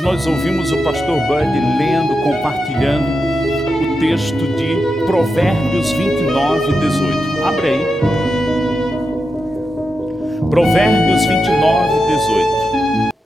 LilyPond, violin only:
\new Staff \with { instrumentName = "Violin" } { \time 6/8 \key cis \minor \tempo 4. = 46 e''4 fis''8 gis''4 fis''8 | e''4 a'8 b'4. | cis''4 dis''8 dis''4 cis''8 | b'4 r2 |
fis''4 gis''8 a''4 gis''8 | }